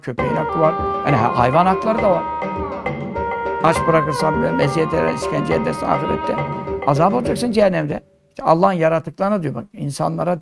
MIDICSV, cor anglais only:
0, 0, Header, 1, 2, 480
1, 0, Start_track
1, 0, Key_signature, -3, "major"
1, 0, Tempo, 295858
1, 299, Time_signature, 12, 3, 24, 8
1, 8936, Tempo, 286123
1, 16135, End_track
2, 0, Start_track
2, 0, Title_t, "Cor anglais"
2, 0, Program_c, 0, 69
2, 312, Note_on_c, 0, 70, 99
2, 794, Note_on_c, 0, 67, 90
2, 818, Note_off_c, 0, 70, 0
2, 1756, Note_off_c, 0, 67, 0
2, 1769, Note_on_c, 0, 65, 87
2, 2517, Note_on_c, 0, 63, 77
2, 2541, Note_off_c, 0, 65, 0
2, 2759, Note_on_c, 0, 65, 77
2, 2783, Note_off_c, 0, 63, 0
2, 2987, Note_on_c, 0, 63, 79
2, 3011, Note_off_c, 0, 65, 0
2, 3214, Note_off_c, 0, 63, 0
2, 3248, Note_on_c, 0, 63, 85
2, 3898, Note_off_c, 0, 63, 0
2, 3920, Note_on_c, 0, 63, 65
2, 4592, Note_off_c, 0, 63, 0
2, 5117, Note_on_c, 0, 70, 98
2, 6088, Note_on_c, 0, 72, 107
2, 6113, Note_off_c, 0, 70, 0
2, 6563, Note_off_c, 0, 72, 0
2, 6581, Note_on_c, 0, 70, 101
2, 7555, Note_on_c, 0, 67, 86
2, 7579, Note_off_c, 0, 70, 0
2, 7771, Note_off_c, 0, 67, 0
2, 7778, Note_on_c, 0, 65, 80
2, 7999, Note_on_c, 0, 63, 88
2, 8023, Note_off_c, 0, 65, 0
2, 8467, Note_off_c, 0, 63, 0
2, 8479, Note_on_c, 0, 65, 75
2, 8682, Note_off_c, 0, 65, 0
2, 8692, Note_on_c, 0, 65, 78
2, 8950, Note_on_c, 0, 63, 81
2, 8975, Note_off_c, 0, 65, 0
2, 11371, Note_off_c, 0, 63, 0
2, 16135, End_track
0, 0, End_of_file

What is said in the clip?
köpeğin hakkı var. Yani ha- hayvan hakları da var. Aç bırakırsan, eziyet eder, işkence edersen ahirette azap olacaksın cehennemde. İşte Allah'ın yaratıklarına diyor bak. insanlara